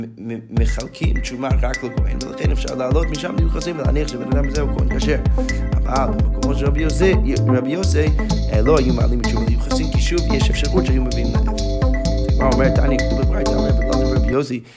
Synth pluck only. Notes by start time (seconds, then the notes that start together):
4.32 C4
4.91 A3
5.02 A3
5.38 C4
5.96 A3
6.08 A3
6.43 C4
7.02 A3
7.13 A3
7.49 C4
8.19 A3
8.30 A3
8.66 C4
9.24 A3
9.36 A3
9.71 C4
10.30 A3
10.41 A3
10.77 C4
11.35 A3
11.47 A3
11.82 C4
12.41 A3
12.52 A3
12.88 C4
13.46 A3
13.58 A3
13.93 C4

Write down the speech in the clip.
מחלקים תשומה רק לכהן, ולכן אפשר לעלות משם ליוחסין ולהניח שבן אדם הזה הוא כהן כשר. אבל במקומו של רבי יוסי, רבי יוסי אה, לא היו מעלים בתשומה ליוחסין, כי שוב יש אפשרות שהיו מביאים לעבד. אז הגמרא אומרת, תניא, כתוב בברייתא, אמר רבי אלעזר ברבי יוסי,